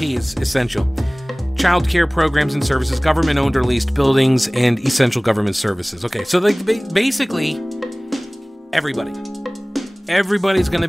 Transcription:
Already playing: F2
0.07 closed hi-hat
0.16 F1, kick, closed hi-hat
0.22 closed hi-hat
0.27 closed hi-hat
0.32 closed hi-hat
0.37 F1, kick, closed hi-hat
0.57 open hi-hat
0.78 C2, kick, closed hi-hat
0.98 C3, kick, closed hi-hat
1.18 closed hi-hat
1.29 cross-stick
1.39 C2, closed hi-hat
1.59 snare, closed hi-hat
1.70 closed hi-hat
1.80 C2, kick, closed hi-hat
2.21 closed hi-hat
2.27 closed hi-hat
2.34 closed hi-hat
2.39 G#3 C#4 F4 G#4, closed hi-hat
2.61 C#2, kick, closed hi-hat
2.72 closed hi-hat
2.82 closed hi-hat
2.93 cross-stick
3.02 closed hi-hat
3.23 snare, closed hi-hat
3.33 closed hi-hat
3.43 C#2, kick, closed hi-hat
3.54 closed hi-hat
3.63 C#2, kick, closed hi-hat
3.70 closed hi-hat
3.77 closed hi-hat
3.84 open hi-hat
3.95 C2
4.02 G#3 C4 F4 G#4, closed hi-hat
4.25 closed hi-hat
4.45 closed hi-hat
4.56 cross-stick
4.65 closed hi-hat
4.86 snare, closed hi-hat
4.97 closed hi-hat
5.06 closed hi-hat
5.47 closed hi-hat
5.54 closed hi-hat
5.61 closed hi-hat
5.67 closed hi-hat
5.88 closed hi-hat
6.08 closed hi-hat
6.19 cross-stick
6.29 closed hi-hat
6.49 snare, closed hi-hat
6.60 closed hi-hat
6.68 G#3 C4 F4 G#4, closed hi-hat
6.75 closed hi-hat
6.80 closed hi-hat
6.85 closed hi-hat
6.90 closed hi-hat
7.10 open hi-hat
7.29 A#3 C4 E4 G4, closed hi-hat
7.51 closed hi-hat
7.71 closed hi-hat
7.82 cross-stick
7.92 closed hi-hat
8.12 snare, closed hi-hat
8.23 closed hi-hat
8.33 closed hi-hat
8.74 closed hi-hat
8.80 closed hi-hat
8.87 closed hi-hat
8.92 G#3 C#4 F4 G#4, closed hi-hat
9.14 closed hi-hat
9.25 closed hi-hat
9.35 closed hi-hat
9.46 cross-stick
9.55 closed hi-hat
9.76 snare, closed hi-hat
9.86 closed hi-hat
9.96 closed hi-hat
10.07 closed hi-hat
10.16 closed hi-hat
10.23 closed hi-hat
10.30 closed hi-hat
10.37 open hi-hat
10.55 F1 G#3 C4 F4 G#4, kick, closed hi-hat
10.78 F1, kick, closed hi-hat

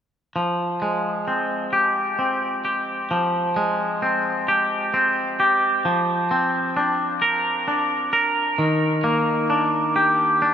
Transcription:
0.36 F3
0.82 G#3
1.28 C4
1.73 G4
2.19 C4
2.65 G4
3.11 F3
3.56 G#3
4.02 C4
4.48 G4
4.94 C4
5.40 G4
5.85 F3
6.31 C4
6.77 D4
7.22 A#4
7.68 D4
8.13 A#4
8.58 D#3
9.04 A#3
9.50 D4
9.96 G4
10.42 D4

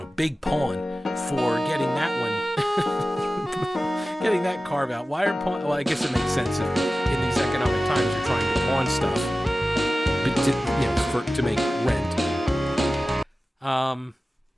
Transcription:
Already playing: C#4
0.46 F#3 A#3 C#4 F#4 A#4
1.05 F#3 A#3 D#4 F#4 A#4
1.38 D#4
1.80 F#3 A#3 D#4 F4 A#4
1.88 F#4
1.98 A#4
2.57 G#4
2.86 F#3 A#3 D#4 F#4 A#4
3.16 G#4
3.47 F#4
3.75 F#3 A#3 D#4 F#4 A#4
4.06 D#4
4.20 F#3 A#3 D#4 F#4 A#4
5.25 F#3 A#3 D#4 F#4 A#4
5.86 snare
6.00 snare
6.14 F#1 F#2 C#3 F#3 A#3 C#4 F#4 A#4, kick, snare, ride
6.46 F#1 D#4 G#4, ride
6.60 F#3 A#3 C#4 F#4 A#4
6.76 C#4 F#4 A#4, snare, ride
6.91 snare
7.06 A#1, kick, ride
7.21 F#1
7.36 D#4 G#4, snare, ride
7.65 F#1 F#3 A#3 C#4 F#4 A#4, kick, ride
7.95 G#1 C#4 F#4 A#4, snare, ride
8.12 ride
8.26 F1 G#2 A#4, ride
8.41 ride
8.55 F#1 F#2 F#3 A#3 C#4 F#4 A#4, kick, snare, ride
8.86 C#2 D#4, ride
9.01 F#3 A#3 C#4 F#4 G#4 A#4
9.15 A#1 C#4 F#4 A#4, snare, ride
9.46 A#4, kick, ride
9.61 G#1
9.76 D#4, snare, ride
10.06 F#1 F#3 A#3 C#4 F#4 A#4, kick, ride
10.22 A#1
10.36 B1 G#2 C#4 F#4 G#4 A#4, snare, ride
10.52 ride
10.65 C#2 A#2 F3 G#3 A#3 C#4 F4 G#4, ride
10.82 ride
10.97 F2, kick, snare, ride
11.27 C#2 D#4, ride
11.42 F3 G#3 C#4 F4 G#4
11.57 C#4 F4 G#4, snare, ride
11.87 C#2 F3 C#4 D#4 G#4, kick, ride
12.03 F2
12.17 D#4 F4, snare, ride
12.47 C#2 F3 G#3 C#4 F4 G4, kick, ride
12.55 G#4
12.77 C#2 C#4 D#4 F4 G#4, snare, ride
12.94 ride
13.08 B1 G#2 D#4, ride

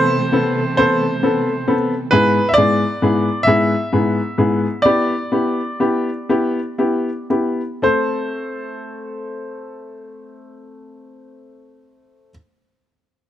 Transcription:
Already playing: C3 E3 A3 B3 C4 A4 C5
0.32 B3 C4 A4
0.77 B3 C4 A4 C5
1.23 B3 C4 A4
1.68 B3 C4 A4
2.11 G#2 B3 E4 G#4 B4
2.49 E5
2.54 G#2 B3 E4 D5
2.58 G#4
3.02 G#2 B3 E4 G#4
3.43 G#2 B3 E5
3.47 E4 G#4
3.93 G#2 B3 E4 G#4
4.38 G#2 B3 E4 G#4
4.82 B3 E4 G4 D5
5.32 B3 E4 G4
5.80 B3 E4 G4
6.29 B3 E4 G4
6.78 B3 E4 G4
7.30 B3 E4 G4
7.82 A3 C4 A4 C5

